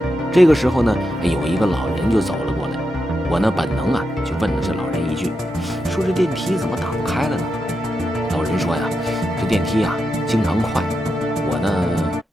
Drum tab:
SH |----------------|----------------|xxxxxxxxxxxxxxxx|xxxxxxxxxxxxxxxx|
T1 |----------------|----------------|o-o-o-o-o-o-o-o-|o-o-o-o-o-o-o-o-|

SH |xxxxxxxxxxxxxxxx|
T1 |o-o-o-o-o-o-o-o-|